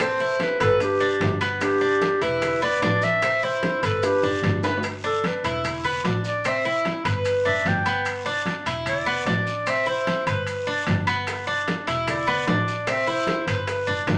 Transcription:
Already playing: A1
0.00 C4 A4 C5, high bongo, high conga, high timbale, long guiro, maracas
0.20 E4, high bongo, high conga, maracas
0.40 G4 B4, high bongo, high conga, high timbale, low timbale, short guiro, maracas
0.60 G1 F#4 A4 B4, high bongo, high timbale, short guiro, maracas
0.80 D4 G4, high bongo, high conga, high timbale, long guiro, maracas
1.00 D4, high conga, maracas
1.20 G1, high bongo, low bongo, high conga, high timbale, low timbale, short guiro, maracas
1.41 B3, high bongo, high conga, high timbale, short guiro, maracas
1.61 D4 G4, high bongo, high conga, high timbale, long guiro, maracas
1.81 D4, high conga, maracas
2.02 high bongo, high conga, high timbale, low timbale, short guiro, maracas
2.21 E1 E4 G4 B4, high conga, high timbale, short guiro, maracas
2.42 high bongo, high conga, low conga, high timbale, long guiro, maracas
2.62 B3 B4 D5, high conga, maracas
2.82 A1 D4, high bongo, low bongo, high conga, high timbale, low timbale, short guiro, maracas
3.02 C5 E5, high conga, short guiro, maracas
3.22 C4, high bongo, high conga, high timbale, long guiro, maracas
3.42 E4 A4 C5, high bongo, high conga, maracas
3.63 high bongo, high conga, high timbale, low timbale, short guiro, maracas
3.83 G1 F#4 A4 B4, high bongo, high timbale, short guiro, maracas
4.03 D4 G4, high bongo, high conga, high timbale, long guiro, maracas
4.23 F#1 D4, low bongo, high conga, maracas
4.43 G1, high conga, high timbale, low timbale, short guiro, maracas
4.63 B3, low bongo, high timbale, short guiro, maracas
4.77 low timbale
4.83 high conga, high timbale, long guiro, maracas
5.04 D4 A4, high conga, maracas
5.24 B4, high conga, high timbale, low timbale, short guiro, maracas
5.44 E1 E4, high conga, high timbale, short guiro, maracas
5.64 high conga, low conga, high timbale, long guiro, maracas
5.84 B3, high conga, low conga, maracas
6.04 A1 D4, high conga, high timbale, low timbale, short guiro, maracas
6.24 D5, short guiro, maracas
6.44 C4 E5, high conga, high timbale, long guiro, maracas
6.65 E4, high conga, maracas
6.85 high conga, high timbale, low timbale, short guiro, maracas
7.05 G1 B4, high timbale, short guiro, maracas
7.25 high conga, high timbale, long guiro, maracas
7.45 F#1 D4 E5, high conga, maracas
7.65 G1 G5, high conga, high timbale, low timbale, short guiro, maracas
7.86 B3, high conga, high timbale, short guiro, maracas
8.05 high conga, high timbale, long guiro, maracas
8.26 D4, high conga, maracas
8.46 high conga, high timbale, low timbale, short guiro, maracas
8.66 E1 E4, high conga, high timbale, short guiro, maracas
8.86 D5, high conga, low conga, high timbale, long guiro, maracas
9.06 B3, high conga, maracas
9.26 A1 D4 D5, high conga, high timbale, low timbale, short guiro, maracas
9.47 short guiro, maracas
9.66 C4 E5, high conga, high timbale, long guiro, maracas
9.86 E4 C5, high conga, maracas
10.07 high conga, high timbale, low timbale, short guiro, maracas
10.27 G1 B4, high timbale, short guiro, maracas
10.47 high conga, high timbale, long guiro, maracas
10.67 D4, high conga, maracas
10.87 G1, high conga, high timbale, low timbale, short guiro, maracas
11.07 B3, high conga, high timbale, short guiro, maracas
11.27 high bongo, high conga, high timbale, long guiro, maracas
11.47 D4, high conga, maracas
11.68 high bongo, high conga, high timbale, low timbale, short guiro, maracas
11.87 E1 E4, high conga, high timbale, short guiro, maracas
12.07 D5, high bongo, high conga, low conga, high timbale, long guiro, maracas
12.27 B3, high conga, low conga, maracas
12.47 A1 D4 D5, high bongo, low bongo, high conga, high timbale, low timbale, short guiro, maracas
12.68 short guiro, maracas
12.87 C4 E5, high bongo, high conga, high timbale, long guiro, maracas
13.07 E4 C5, high bongo, high conga, maracas
13.27 high bongo, high conga, high timbale, low timbale, short guiro, maracas
13.47 G1 B4, high bongo, high timbale, short guiro, maracas
13.67 high bongo, high conga, high timbale, long guiro, maracas
13.87 F#1 D4, high conga, maracas
14.07 G1, high bongo, low bongo, high conga, high timbale, low timbale, short guiro, maracas

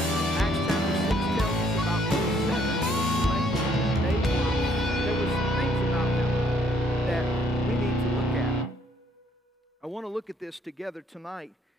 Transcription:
Already playing: E2 G2 D3 G3 D5
0.40 kick
0.68 E2 G2 D3 G3, snare, open hi-hat
1.11 E2 B4, kick
1.38 A1 A2 E3 A3 C#5, kick, open hi-hat
1.82 B4
2.10 C#2 A4, snare, open hi-hat
2.52 A2 E3 A3 B4
2.82 E2 C#5, open hi-hat
3.24 kick
3.53 C#2 A2 E3 A3, snare
3.74 high tom
3.96 mid tom
4.10 floor tom
4.23 B0 B1 F#2 B4, kick, crash
4.27 B2

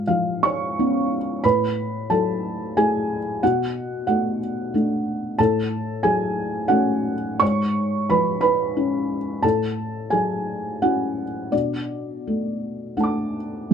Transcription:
Already playing: G#2 F4 F5
0.07 F3 F4 F5
0.43 C#5 C#6
0.79 B3 C#4
1.44 A2 B4 B5
2.10 F#3 A4 A5
2.77 A3 E4 G#4 G#5
3.43 B2 F#4 F#5
4.07 A3 F#4 F#5
4.74 A3 D4
5.38 A2 A4 A5
6.03 F#3 G#4 G#5
6.68 A3 C#4 F#4 F#5
7.40 G#2 C#5 C#6
8.10 F3 B4 B5
8.41 B4 B5
8.77 C#4
9.42 A2 A4 A5
10.10 F#3 G#4 G#5
10.82 C#4 E4 F#4 F#5
11.52 B2 D4 D5
12.27 A3
12.97 A3 D4 F#5 A5
13.04 D6

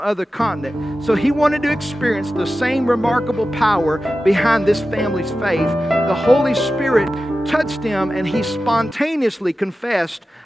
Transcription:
0.39 G1
0.74 D2
1.08 D4 G4
1.38 B3
1.69 G1
2.01 G2
2.35 E4 G4
2.73 C4
3.03 G1 B4
3.44 D2
3.76 D4 G4
4.05 B3 E5
4.36 D2 D5
4.68 A2
4.97 C4 F#4 C5
5.30 A3
5.57 E2 D5
5.91 B3 G4 E5
6.23 C2 D5
6.57 E4 G4 C5
6.92 D2 A4
7.29 D4 G4
7.64 D2
8.00 D4 F#4
8.34 G2 B4
8.71 D3

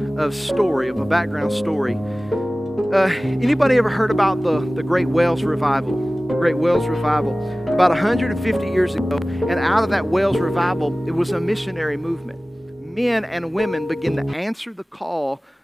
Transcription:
Already playing: C#2 G#4
0.00 G#3
0.49 C4 F4 C#5
0.96 G#2
1.41 G#3 C5
1.87 G#2
2.32 C4 F4 A#4
2.77 G#3 G#4
3.23 C2
3.65 G#3
4.10 D#4 F#4
4.53 C3
4.98 C2
5.41 G#3
5.87 D#4 F#4
6.30 C3 C5
6.74 A#1 A#4
7.21 G#3
7.67 C#4 F4 D#5
8.13 F2
8.53 G#3 C#5
8.99 F2
9.42 C#4 F4 A#4
9.89 G#3
10.30 C2 G#3 D#4 F#4
10.35 A#4
11.28 G#4
13.59 A#4
14.06 C#2 G#4

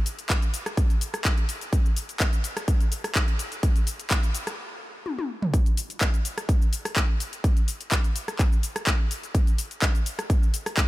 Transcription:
0.06 open hi-hat, cabasa
0.19 closed hi-hat, cabasa
0.30 kick, clap, closed hi-hat, cabasa
0.42 closed hi-hat, cabasa
0.54 open hi-hat, cabasa
0.66 cross-stick, closed hi-hat, cabasa
0.77 kick, closed hi-hat, cabasa
0.90 closed hi-hat, cabasa
1.01 open hi-hat, cabasa
1.14 cross-stick, closed hi-hat, cabasa
1.25 kick, clap, open hi-hat, cabasa
1.38 closed hi-hat
1.49 open hi-hat, cabasa
1.61 closed hi-hat, cabasa
1.73 kick, closed hi-hat, cabasa
1.86 cabasa
1.96 open hi-hat, cabasa
2.09 closed hi-hat, cabasa
2.20 kick, clap, closed hi-hat, cabasa
2.33 closed hi-hat, cabasa
2.44 open hi-hat, cabasa
2.57 cross-stick, closed hi-hat, cabasa
2.68 kick, closed hi-hat, cabasa
2.81 closed hi-hat, cabasa
2.92 open hi-hat, cabasa
3.04 cross-stick, open hi-hat, cabasa
3.15 kick, clap, closed hi-hat, cabasa
3.28 closed hi-hat
3.39 open hi-hat, cabasa
3.52 closed hi-hat, cabasa
3.63 kick, closed hi-hat, cabasa
3.76 closed hi-hat, cabasa
3.87 open hi-hat, cabasa
3.99 closed hi-hat, cabasa
4.10 kick, clap, closed hi-hat, cabasa
4.23 closed hi-hat, cabasa
4.34 open hi-hat, cabasa
4.47 cross-stick, closed hi-hat, cabasa
5.06 high tom
5.19 high tom
5.42 mid tom
5.54 kick, closed hi-hat, cabasa
5.66 closed hi-hat, cabasa
5.77 open hi-hat, cabasa
5.90 closed hi-hat, cabasa
6.01 kick, clap, closed hi-hat, cabasa
6.14 closed hi-hat, cabasa
6.25 open hi-hat, cabasa
6.38 cross-stick, closed hi-hat, cabasa
6.49 kick, closed hi-hat, cabasa
6.62 cabasa
6.73 open hi-hat, cabasa
6.85 cross-stick, open hi-hat, cabasa
6.96 kick, clap, closed hi-hat, cabasa
7.20 open hi-hat, cabasa
7.33 closed hi-hat, cabasa
7.44 kick, closed hi-hat, cabasa
7.57 closed hi-hat, cabasa
7.68 open hi-hat, cabasa
7.81 closed hi-hat, cabasa
7.92 kick, clap, closed hi-hat, cabasa
8.04 closed hi-hat, cabasa
8.16 open hi-hat, cabasa
8.28 cross-stick, closed hi-hat, cabasa
8.39 kick, clap, closed hi-hat, cabasa
8.52 cabasa
8.63 open hi-hat, cabasa
8.76 cross-stick, closed hi-hat, cabasa
8.87 kick, clap, open hi-hat, cabasa
9.11 open hi-hat, cabasa
9.23 closed hi-hat, cabasa
9.35 kick, closed hi-hat, cabasa
9.47 closed hi-hat, cabasa
9.58 open hi-hat, cabasa
9.71 closed hi-hat, cabasa
9.82 kick, clap, closed hi-hat, cabasa
9.95 closed hi-hat, cabasa
10.06 open hi-hat, cabasa
10.19 cross-stick, closed hi-hat, cabasa
10.30 kick, closed hi-hat, cabasa
10.43 cabasa
10.54 open hi-hat, cabasa
10.66 cross-stick, open hi-hat, cabasa
10.77 kick, clap, closed hi-hat, cabasa

